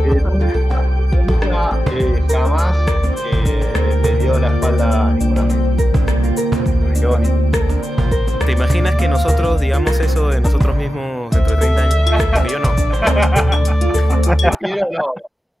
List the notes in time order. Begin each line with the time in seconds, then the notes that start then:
Already playing: D2 G4 A4 G5
0.12 D4, kick
0.41 F4
0.54 C2 A4
0.70 C4, cajon slap
1.13 F4, kick
1.28 A1 A4, kick, cajon bass, cajon slap
1.42 D4, cross-stick
1.71 A1 C4
1.86 C5, cajon bass, cajon slap
2.00 D2 D3 C4, kick, shaker
2.29 A#3 A#4, shaker
2.45 D4, shaker
2.58 D5, shaker
2.74 F4
2.82 F4 C5
2.87 A#4, kick, cross-stick, shaker
3.03 C4, cajon slap, shaker
3.16 C5, shaker
3.32 A1, cajon bass
3.45 D4 A#4, kick, shaker
3.62 cajon slap, shaker
3.75 D2 C4, cross-stick, shaker
3.91 shaker
4.04 A#4, cajon bass, shaker
4.20 D4, shaker
4.33 D5, shaker
4.49 F4
4.62 D2 A#4, cajon slap, shaker
4.78 C4, shaker
4.91 shaker
5.20 C2 D4, shaker
5.36 cajon slap, shaker
5.50 C4, shaker
5.78 A#4, kick, shaker
5.94 D4, kick, cajon bass, cajon slap, shaker
6.08 cross-stick, shaker
6.24 F4, shaker
6.37 A#4, shaker
6.52 C4, cajon bass, cajon slap, shaker
6.66 D2, kick, shaker
6.95 D4, shaker
7.11 shaker
7.24 C4, shaker
7.53 A#4, kick, cross-stick, shaker
7.61 A4
7.69 D4 A#4, cajon slap, shaker
7.83 C5, shaker
7.98 A1 F4, cajon bass
8.11 A#4, kick, shaker
8.27 C4, cajon slap, shaker
8.41 D2 D5, cross-stick, shaker
8.57 shaker
8.70 D4, cajon bass, shaker
8.86 shaker
8.99 C4 F5, shaker
9.15 shaker
9.28 D2 A#4, cajon bass, cajon slap, shaker
9.44 D4, kick, cajon slap, shaker
9.58 shaker
9.73 F4, shaker
9.86 C2 A#4, cross-stick, shaker
10.03 C4, cajon slap, shaker
10.16 shaker
10.32 shaker
10.45 D4 A#4, kick, shaker
10.60 kick, cajon bass, cajon slap, shaker
11.31 D2 C4 E5, kick, closed hi-hat, shaker
11.48 closed hi-hat
11.61 A4, shaker
11.77 A3 D4, shaker
11.91 closed hi-hat, shaker
12.06 F4, closed hi-hat, claves
12.19 A4, kick, cross-stick, shaker
12.35 C4, cajon slap, closed hi-hat, shaker
12.47 D5, closed hi-hat, shaker
12.64 A1, cajon bass, closed hi-hat
12.78 D4, kick, shaker
12.93 C5, cajon slap, shaker
13.07 D2 C4, cross-stick, closed hi-hat, shaker
13.22 closed hi-hat, shaker
13.36 A4 D5, cajon bass, shaker
13.52 D4, claves, shaker
13.65 closed hi-hat, shaker
13.81 F4, closed hi-hat
13.94 D2 A4, cajon slap, shaker
14.10 C4, shaker
14.23 closed hi-hat, shaker
14.39 closed hi-hat, claves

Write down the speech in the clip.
que nunca, nunca, eh, jamás eh, le dio la espalda a ningún amigo. Qué bonito. ¿Te imaginas que nosotros digamos eso de nosotros mismos dentro de 30 años? Porque yo no. Te quiero, no.